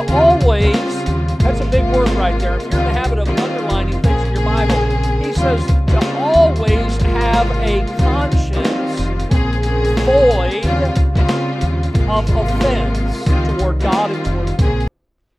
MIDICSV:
0, 0, Header, 1, 4, 480
1, 0, Start_track
1, 0, Tempo, 659341
1, 1019, Time_signature, 4, 2, 24, 8
1, 10830, End_track
2, 0, Start_track
2, 0, Title_t, "String section"
2, 0, Program_c, 0, 48
2, 56, Note_on_c, 0, 49, 97
2, 61, Note_on_c, 0, 55, 93
2, 67, Note_on_c, 0, 60, 88
2, 72, Note_on_c, 0, 65, 117
2, 283, Note_off_c, 0, 49, 0
2, 286, Note_off_c, 0, 55, 0
2, 289, Note_off_c, 0, 60, 0
2, 291, Note_off_c, 0, 65, 0
2, 440, Note_on_c, 0, 49, 101
2, 445, Note_on_c, 0, 55, 91
2, 450, Note_on_c, 0, 60, 92
2, 455, Note_on_c, 0, 65, 112
2, 979, Note_off_c, 0, 49, 0
2, 981, Note_off_c, 0, 55, 0
2, 984, Note_off_c, 0, 60, 0
2, 986, Note_off_c, 0, 65, 0
2, 1005, Note_on_c, 0, 48, 93
2, 1010, Note_on_c, 0, 56, 88
2, 1016, Note_on_c, 0, 58, 83
2, 1021, Note_on_c, 0, 65, 97
2, 1238, Note_off_c, 0, 48, 0
2, 1240, Note_off_c, 0, 56, 0
2, 1243, Note_off_c, 0, 58, 0
2, 1245, Note_off_c, 0, 65, 0
2, 1259, Note_on_c, 0, 48, 109
2, 1264, Note_on_c, 0, 56, 84
2, 1269, Note_on_c, 0, 58, 97
2, 1274, Note_on_c, 0, 65, 110
2, 1965, Note_on_c, 0, 51, 96
2, 1970, Note_on_c, 0, 55, 94
2, 1971, Note_off_c, 0, 65, 0
2, 1975, Note_on_c, 0, 60, 87
2, 1979, Note_off_c, 0, 48, 0
2, 1980, Note_on_c, 0, 65, 111
2, 1982, Note_off_c, 0, 56, 0
2, 1984, Note_off_c, 0, 58, 0
2, 2198, Note_off_c, 0, 51, 0
2, 2200, Note_off_c, 0, 55, 0
2, 2203, Note_off_c, 0, 60, 0
2, 2205, Note_off_c, 0, 65, 0
2, 2371, Note_on_c, 0, 51, 94
2, 2376, Note_on_c, 0, 55, 87
2, 2382, Note_on_c, 0, 60, 93
2, 2387, Note_on_c, 0, 65, 104
2, 2904, Note_off_c, 0, 51, 0
2, 2907, Note_off_c, 0, 55, 0
2, 2910, Note_off_c, 0, 60, 0
2, 2912, Note_off_c, 0, 65, 0
2, 2933, Note_on_c, 0, 49, 97
2, 2939, Note_on_c, 0, 58, 87
2, 2944, Note_on_c, 0, 60, 89
2, 2949, Note_on_c, 0, 68, 106
2, 3151, Note_off_c, 0, 49, 0
2, 3157, Note_off_c, 0, 58, 0
2, 3160, Note_on_c, 0, 49, 97
2, 3162, Note_off_c, 0, 60, 0
2, 3165, Note_on_c, 0, 58, 92
2, 3167, Note_off_c, 0, 68, 0
2, 3171, Note_on_c, 0, 60, 92
2, 3176, Note_on_c, 0, 68, 121
2, 3887, Note_off_c, 0, 49, 0
2, 3892, Note_off_c, 0, 58, 0
2, 3895, Note_off_c, 0, 60, 0
2, 3896, Note_on_c, 0, 49, 100
2, 3898, Note_off_c, 0, 68, 0
2, 3901, Note_on_c, 0, 55, 92
2, 3907, Note_on_c, 0, 60, 87
2, 3912, Note_on_c, 0, 65, 116
2, 4123, Note_off_c, 0, 49, 0
2, 4126, Note_off_c, 0, 55, 0
2, 4129, Note_off_c, 0, 60, 0
2, 4131, Note_off_c, 0, 65, 0
2, 4280, Note_on_c, 0, 49, 103
2, 4286, Note_on_c, 0, 55, 90
2, 4290, Note_on_c, 0, 60, 91
2, 4296, Note_on_c, 0, 65, 105
2, 4819, Note_off_c, 0, 49, 0
2, 4821, Note_off_c, 0, 55, 0
2, 4824, Note_off_c, 0, 60, 0
2, 4827, Note_off_c, 0, 65, 0
2, 4845, Note_on_c, 0, 48, 91
2, 4850, Note_on_c, 0, 56, 87
2, 4856, Note_on_c, 0, 58, 88
2, 4861, Note_on_c, 0, 65, 100
2, 5078, Note_off_c, 0, 48, 0
2, 5080, Note_off_c, 0, 56, 0
2, 5083, Note_off_c, 0, 58, 0
2, 5086, Note_off_c, 0, 65, 0
2, 5099, Note_on_c, 0, 48, 102
2, 5104, Note_on_c, 0, 56, 83
2, 5109, Note_on_c, 0, 58, 95
2, 5114, Note_on_c, 0, 65, 111
2, 5804, Note_on_c, 0, 51, 95
2, 5810, Note_on_c, 0, 55, 93
2, 5811, Note_off_c, 0, 65, 0
2, 5815, Note_on_c, 0, 60, 94
2, 5819, Note_off_c, 0, 48, 0
2, 5820, Note_on_c, 0, 65, 114
2, 5822, Note_off_c, 0, 56, 0
2, 5824, Note_off_c, 0, 58, 0
2, 6037, Note_off_c, 0, 51, 0
2, 6040, Note_off_c, 0, 55, 0
2, 6043, Note_off_c, 0, 60, 0
2, 6045, Note_off_c, 0, 65, 0
2, 6211, Note_on_c, 0, 51, 97
2, 6216, Note_on_c, 0, 55, 88
2, 6221, Note_on_c, 0, 60, 94
2, 6226, Note_on_c, 0, 65, 103
2, 6744, Note_off_c, 0, 51, 0
2, 6747, Note_off_c, 0, 55, 0
2, 6749, Note_off_c, 0, 60, 0
2, 6752, Note_off_c, 0, 65, 0
2, 6774, Note_on_c, 0, 49, 93
2, 6779, Note_on_c, 0, 58, 83
2, 6784, Note_on_c, 0, 60, 84
2, 6789, Note_on_c, 0, 68, 105
2, 6991, Note_off_c, 0, 49, 0
2, 6996, Note_off_c, 0, 58, 0
2, 7000, Note_on_c, 0, 49, 98
2, 7002, Note_off_c, 0, 60, 0
2, 7005, Note_on_c, 0, 58, 90
2, 7007, Note_off_c, 0, 68, 0
2, 7010, Note_on_c, 0, 60, 92
2, 7016, Note_on_c, 0, 68, 116
2, 7727, Note_off_c, 0, 49, 0
2, 7732, Note_off_c, 0, 58, 0
2, 7735, Note_off_c, 0, 60, 0
2, 7735, Note_on_c, 0, 49, 101
2, 7737, Note_off_c, 0, 68, 0
2, 7740, Note_on_c, 0, 55, 94
2, 7746, Note_on_c, 0, 60, 88
2, 7751, Note_on_c, 0, 65, 122
2, 7963, Note_off_c, 0, 49, 0
2, 7965, Note_off_c, 0, 55, 0
2, 7968, Note_off_c, 0, 60, 0
2, 7971, Note_off_c, 0, 65, 0
2, 8119, Note_on_c, 0, 49, 104
2, 8125, Note_on_c, 0, 55, 90
2, 8130, Note_on_c, 0, 60, 89
2, 8135, Note_on_c, 0, 65, 110
2, 8658, Note_off_c, 0, 49, 0
2, 8661, Note_off_c, 0, 55, 0
2, 8664, Note_off_c, 0, 60, 0
2, 8666, Note_off_c, 0, 65, 0
2, 8685, Note_on_c, 0, 48, 92
2, 8690, Note_on_c, 0, 56, 89
2, 8695, Note_on_c, 0, 58, 85
2, 8700, Note_on_c, 0, 65, 98
2, 8917, Note_off_c, 0, 48, 0
2, 8920, Note_off_c, 0, 56, 0
2, 8923, Note_off_c, 0, 58, 0
2, 8925, Note_off_c, 0, 65, 0
2, 8939, Note_on_c, 0, 48, 109
2, 8944, Note_on_c, 0, 56, 86
2, 8950, Note_on_c, 0, 58, 93
2, 8955, Note_on_c, 0, 65, 108
2, 9645, Note_on_c, 0, 51, 98
2, 9650, Note_on_c, 0, 55, 90
2, 9652, Note_off_c, 0, 65, 0
2, 9656, Note_on_c, 0, 60, 92
2, 9659, Note_off_c, 0, 48, 0
2, 9661, Note_on_c, 0, 65, 111
2, 9662, Note_off_c, 0, 56, 0
2, 9664, Note_off_c, 0, 58, 0
2, 9878, Note_off_c, 0, 51, 0
2, 9880, Note_off_c, 0, 55, 0
2, 9883, Note_off_c, 0, 60, 0
2, 9886, Note_off_c, 0, 65, 0
2, 10051, Note_on_c, 0, 51, 94
2, 10056, Note_on_c, 0, 55, 86
2, 10061, Note_on_c, 0, 60, 97
2, 10066, Note_on_c, 0, 65, 103
2, 10584, Note_off_c, 0, 51, 0
2, 10587, Note_off_c, 0, 55, 0
2, 10589, Note_off_c, 0, 60, 0
2, 10592, Note_off_c, 0, 65, 0
2, 10613, Note_on_c, 0, 49, 96
2, 10618, Note_on_c, 0, 58, 84
2, 10623, Note_on_c, 0, 60, 87
2, 10629, Note_on_c, 0, 68, 107
2, 10830, Note_off_c, 0, 49, 0
2, 10830, Note_off_c, 0, 58, 0
2, 10830, Note_off_c, 0, 60, 0
2, 10830, Note_off_c, 0, 68, 0
2, 10830, End_track
3, 0, Start_track
3, 0, Title_t, "Fingered electric bass"
3, 0, Program_c, 1, 33
3, 62, Note_on_c, 1, 39, 115
3, 243, Note_off_c, 1, 39, 0
3, 304, Note_on_c, 1, 37, 91
3, 484, Note_off_c, 1, 37, 0
3, 782, Note_on_c, 1, 39, 97
3, 963, Note_off_c, 1, 39, 0
3, 1021, Note_on_c, 1, 32, 112
3, 1861, Note_off_c, 1, 32, 0
3, 1982, Note_on_c, 1, 37, 106
3, 2163, Note_off_c, 1, 37, 0
3, 2222, Note_on_c, 1, 36, 90
3, 2403, Note_off_c, 1, 36, 0
3, 2703, Note_on_c, 1, 29, 98
3, 2883, Note_off_c, 1, 29, 0
3, 2941, Note_on_c, 1, 34, 115
3, 3781, Note_off_c, 1, 34, 0
3, 3904, Note_on_c, 1, 39, 107
3, 4084, Note_off_c, 1, 39, 0
3, 4145, Note_on_c, 1, 37, 85
3, 4324, Note_off_c, 1, 37, 0
3, 4623, Note_on_c, 1, 39, 96
3, 4804, Note_off_c, 1, 39, 0
3, 4862, Note_on_c, 1, 32, 113
3, 5701, Note_off_c, 1, 32, 0
3, 5819, Note_on_c, 1, 37, 108
3, 6001, Note_off_c, 1, 37, 0
3, 6064, Note_on_c, 1, 36, 89
3, 6244, Note_off_c, 1, 36, 0
3, 6543, Note_on_c, 1, 29, 97
3, 6724, Note_off_c, 1, 29, 0
3, 6781, Note_on_c, 1, 34, 112
3, 7621, Note_off_c, 1, 34, 0
3, 7744, Note_on_c, 1, 39, 113
3, 7924, Note_off_c, 1, 39, 0
3, 7984, Note_on_c, 1, 37, 90
3, 8164, Note_off_c, 1, 37, 0
3, 8463, Note_on_c, 1, 39, 96
3, 8643, Note_off_c, 1, 39, 0
3, 8701, Note_on_c, 1, 32, 116
3, 9541, Note_off_c, 1, 32, 0
3, 9659, Note_on_c, 1, 37, 111
3, 9841, Note_off_c, 1, 37, 0
3, 9902, Note_on_c, 1, 36, 93
3, 10083, Note_off_c, 1, 36, 0
3, 10382, Note_on_c, 1, 29, 97
3, 10563, Note_off_c, 1, 29, 0
3, 10622, Note_on_c, 1, 34, 111
3, 10830, Note_off_c, 1, 34, 0
3, 10830, End_track
4, 0, Start_track
4, 0, Title_t, "Drums"
4, 57, Note_on_c, 9, 42, 92
4, 130, Note_off_c, 9, 42, 0
4, 221, Note_on_c, 9, 42, 37
4, 294, Note_off_c, 9, 42, 0
4, 295, Note_on_c, 9, 42, 81
4, 302, Note_on_c, 9, 36, 103
4, 368, Note_off_c, 9, 42, 0
4, 375, Note_off_c, 9, 36, 0
4, 440, Note_on_c, 9, 36, 104
4, 451, Note_on_c, 9, 42, 48
4, 513, Note_off_c, 9, 36, 0
4, 524, Note_off_c, 9, 42, 0
4, 536, Note_on_c, 9, 42, 96
4, 540, Note_on_c, 9, 38, 109
4, 609, Note_off_c, 9, 42, 0
4, 613, Note_off_c, 9, 38, 0
4, 773, Note_on_c, 9, 42, 80
4, 846, Note_off_c, 9, 42, 0
4, 935, Note_on_c, 9, 42, 53
4, 1008, Note_off_c, 9, 42, 0
4, 1020, Note_on_c, 9, 36, 123
4, 1021, Note_on_c, 9, 42, 88
4, 1092, Note_off_c, 9, 36, 0
4, 1093, Note_off_c, 9, 42, 0
4, 1171, Note_on_c, 9, 38, 35
4, 1177, Note_on_c, 9, 42, 37
4, 1244, Note_off_c, 9, 38, 0
4, 1250, Note_off_c, 9, 42, 0
4, 1254, Note_on_c, 9, 42, 77
4, 1265, Note_on_c, 9, 36, 87
4, 1327, Note_off_c, 9, 42, 0
4, 1338, Note_off_c, 9, 36, 0
4, 1410, Note_on_c, 9, 42, 56
4, 1483, Note_off_c, 9, 42, 0
4, 1501, Note_on_c, 9, 38, 121
4, 1505, Note_on_c, 9, 42, 94
4, 1574, Note_off_c, 9, 38, 0
4, 1578, Note_off_c, 9, 42, 0
4, 1746, Note_on_c, 9, 42, 75
4, 1819, Note_off_c, 9, 42, 0
4, 1893, Note_on_c, 9, 42, 47
4, 1966, Note_off_c, 9, 42, 0
4, 1977, Note_on_c, 9, 42, 89
4, 2050, Note_off_c, 9, 42, 0
4, 2140, Note_on_c, 9, 42, 36
4, 2213, Note_off_c, 9, 42, 0
4, 2215, Note_on_c, 9, 42, 82
4, 2287, Note_off_c, 9, 42, 0
4, 2370, Note_on_c, 9, 42, 49
4, 2443, Note_off_c, 9, 42, 0
4, 2455, Note_on_c, 9, 42, 96
4, 2459, Note_on_c, 9, 38, 109
4, 2528, Note_off_c, 9, 42, 0
4, 2532, Note_off_c, 9, 38, 0
4, 2610, Note_on_c, 9, 42, 37
4, 2683, Note_off_c, 9, 42, 0
4, 2692, Note_on_c, 9, 42, 78
4, 2765, Note_off_c, 9, 42, 0
4, 2853, Note_on_c, 9, 42, 52
4, 2926, Note_off_c, 9, 42, 0
4, 2939, Note_on_c, 9, 36, 122
4, 2939, Note_on_c, 9, 42, 88
4, 3012, Note_off_c, 9, 36, 0
4, 3012, Note_off_c, 9, 42, 0
4, 3095, Note_on_c, 9, 42, 38
4, 3168, Note_off_c, 9, 42, 0
4, 3172, Note_on_c, 9, 42, 76
4, 3245, Note_off_c, 9, 42, 0
4, 3328, Note_on_c, 9, 42, 56
4, 3401, Note_off_c, 9, 42, 0
4, 3419, Note_on_c, 9, 38, 120
4, 3423, Note_on_c, 9, 42, 94
4, 3492, Note_off_c, 9, 38, 0
4, 3496, Note_off_c, 9, 42, 0
4, 3571, Note_on_c, 9, 42, 37
4, 3644, Note_off_c, 9, 42, 0
4, 3665, Note_on_c, 9, 42, 73
4, 3738, Note_off_c, 9, 42, 0
4, 3812, Note_on_c, 9, 42, 47
4, 3885, Note_off_c, 9, 42, 0
4, 3896, Note_on_c, 9, 42, 91
4, 3969, Note_off_c, 9, 42, 0
4, 4060, Note_on_c, 9, 42, 36
4, 4133, Note_off_c, 9, 42, 0
4, 4135, Note_on_c, 9, 42, 80
4, 4142, Note_on_c, 9, 36, 99
4, 4208, Note_off_c, 9, 42, 0
4, 4215, Note_off_c, 9, 36, 0
4, 4280, Note_on_c, 9, 36, 103
4, 4289, Note_on_c, 9, 42, 46
4, 4353, Note_off_c, 9, 36, 0
4, 4362, Note_off_c, 9, 42, 0
4, 4376, Note_on_c, 9, 42, 91
4, 4380, Note_on_c, 9, 38, 116
4, 4448, Note_off_c, 9, 42, 0
4, 4453, Note_off_c, 9, 38, 0
4, 4613, Note_on_c, 9, 42, 78
4, 4686, Note_off_c, 9, 42, 0
4, 4775, Note_on_c, 9, 42, 54
4, 4847, Note_off_c, 9, 42, 0
4, 4860, Note_on_c, 9, 36, 117
4, 4860, Note_on_c, 9, 42, 87
4, 4933, Note_off_c, 9, 36, 0
4, 4933, Note_off_c, 9, 42, 0
4, 5011, Note_on_c, 9, 38, 35
4, 5017, Note_on_c, 9, 42, 37
4, 5084, Note_off_c, 9, 38, 0
4, 5090, Note_off_c, 9, 42, 0
4, 5093, Note_on_c, 9, 42, 77
4, 5105, Note_on_c, 9, 36, 88
4, 5166, Note_off_c, 9, 42, 0
4, 5178, Note_off_c, 9, 36, 0
4, 5249, Note_on_c, 9, 42, 58
4, 5322, Note_off_c, 9, 42, 0
4, 5339, Note_on_c, 9, 38, 119
4, 5343, Note_on_c, 9, 42, 95
4, 5412, Note_off_c, 9, 38, 0
4, 5416, Note_off_c, 9, 42, 0
4, 5490, Note_on_c, 9, 42, 36
4, 5563, Note_off_c, 9, 42, 0
4, 5585, Note_on_c, 9, 42, 74
4, 5658, Note_off_c, 9, 42, 0
4, 5733, Note_on_c, 9, 42, 47
4, 5805, Note_off_c, 9, 42, 0
4, 5816, Note_on_c, 9, 42, 91
4, 5817, Note_on_c, 9, 36, 100
4, 5889, Note_off_c, 9, 42, 0
4, 5890, Note_off_c, 9, 36, 0
4, 5980, Note_on_c, 9, 42, 36
4, 6052, Note_off_c, 9, 42, 0
4, 6055, Note_on_c, 9, 42, 81
4, 6062, Note_on_c, 9, 36, 104
4, 6127, Note_off_c, 9, 42, 0
4, 6135, Note_off_c, 9, 36, 0
4, 6210, Note_on_c, 9, 42, 47
4, 6283, Note_off_c, 9, 42, 0
4, 6295, Note_on_c, 9, 42, 97
4, 6299, Note_on_c, 9, 38, 110
4, 6367, Note_off_c, 9, 42, 0
4, 6371, Note_off_c, 9, 38, 0
4, 6533, Note_on_c, 9, 42, 76
4, 6606, Note_off_c, 9, 42, 0
4, 6694, Note_on_c, 9, 42, 53
4, 6767, Note_off_c, 9, 42, 0
4, 6779, Note_on_c, 9, 36, 123
4, 6780, Note_on_c, 9, 42, 90
4, 6852, Note_off_c, 9, 36, 0
4, 6853, Note_off_c, 9, 42, 0
4, 6936, Note_on_c, 9, 42, 37
4, 7009, Note_off_c, 9, 42, 0
4, 7013, Note_on_c, 9, 42, 80
4, 7086, Note_off_c, 9, 42, 0
4, 7169, Note_on_c, 9, 42, 54
4, 7241, Note_off_c, 9, 42, 0
4, 7259, Note_on_c, 9, 38, 125
4, 7263, Note_on_c, 9, 42, 94
4, 7332, Note_off_c, 9, 38, 0
4, 7336, Note_off_c, 9, 42, 0
4, 7409, Note_on_c, 9, 42, 37
4, 7482, Note_off_c, 9, 42, 0
4, 7505, Note_on_c, 9, 42, 70
4, 7578, Note_off_c, 9, 42, 0
4, 7653, Note_on_c, 9, 42, 47
4, 7726, Note_off_c, 9, 42, 0
4, 7736, Note_on_c, 9, 42, 88
4, 7809, Note_off_c, 9, 42, 0
4, 7900, Note_on_c, 9, 42, 36
4, 7973, Note_off_c, 9, 42, 0
4, 7975, Note_on_c, 9, 42, 81
4, 7982, Note_on_c, 9, 36, 100
4, 8048, Note_off_c, 9, 42, 0
4, 8055, Note_off_c, 9, 36, 0
4, 8120, Note_on_c, 9, 36, 103
4, 8130, Note_on_c, 9, 42, 48
4, 8193, Note_off_c, 9, 36, 0
4, 8203, Note_off_c, 9, 42, 0
4, 8216, Note_on_c, 9, 42, 96
4, 8220, Note_on_c, 9, 38, 115
4, 8288, Note_off_c, 9, 42, 0
4, 8292, Note_off_c, 9, 38, 0
4, 8453, Note_on_c, 9, 42, 79
4, 8526, Note_off_c, 9, 42, 0
4, 8615, Note_on_c, 9, 42, 54
4, 8687, Note_off_c, 9, 42, 0
4, 8699, Note_on_c, 9, 36, 125
4, 8700, Note_on_c, 9, 42, 90
4, 8772, Note_off_c, 9, 36, 0
4, 8773, Note_off_c, 9, 42, 0
4, 8851, Note_on_c, 9, 38, 36
4, 8857, Note_on_c, 9, 42, 37
4, 8923, Note_off_c, 9, 38, 0
4, 8929, Note_off_c, 9, 42, 0
4, 8932, Note_on_c, 9, 42, 76
4, 8944, Note_on_c, 9, 36, 90
4, 9005, Note_off_c, 9, 42, 0
4, 9017, Note_off_c, 9, 36, 0
4, 9088, Note_on_c, 9, 42, 55
4, 9161, Note_off_c, 9, 42, 0
4, 9179, Note_on_c, 9, 38, 126
4, 9183, Note_on_c, 9, 42, 94
4, 9252, Note_off_c, 9, 38, 0
4, 9256, Note_off_c, 9, 42, 0
4, 9425, Note_on_c, 9, 42, 72
4, 9497, Note_off_c, 9, 42, 0
4, 9572, Note_on_c, 9, 42, 48
4, 9645, Note_off_c, 9, 42, 0
4, 9656, Note_on_c, 9, 42, 88
4, 9657, Note_on_c, 9, 36, 101
4, 9728, Note_off_c, 9, 42, 0
4, 9729, Note_off_c, 9, 36, 0
4, 9820, Note_on_c, 9, 42, 36
4, 9893, Note_off_c, 9, 42, 0
4, 9895, Note_on_c, 9, 42, 81
4, 9968, Note_off_c, 9, 42, 0
4, 10050, Note_on_c, 9, 42, 47
4, 10123, Note_off_c, 9, 42, 0
4, 10136, Note_on_c, 9, 42, 94
4, 10140, Note_on_c, 9, 38, 109
4, 10209, Note_off_c, 9, 42, 0
4, 10213, Note_off_c, 9, 38, 0
4, 10291, Note_on_c, 9, 42, 36
4, 10364, Note_off_c, 9, 42, 0
4, 10374, Note_on_c, 9, 42, 78
4, 10447, Note_off_c, 9, 42, 0
4, 10535, Note_on_c, 9, 42, 54
4, 10608, Note_off_c, 9, 42, 0
4, 10620, Note_on_c, 9, 36, 125
4, 10621, Note_on_c, 9, 42, 91
4, 10692, Note_off_c, 9, 36, 0
4, 10694, Note_off_c, 9, 42, 0
4, 10777, Note_on_c, 9, 42, 37
4, 10830, Note_off_c, 9, 42, 0
4, 10830, End_track
0, 0, End_of_file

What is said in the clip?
always, that's a big word right there. If you're in the habit of underlining things in your Bible, he says, to always have a conscience void of offense toward God and toward men.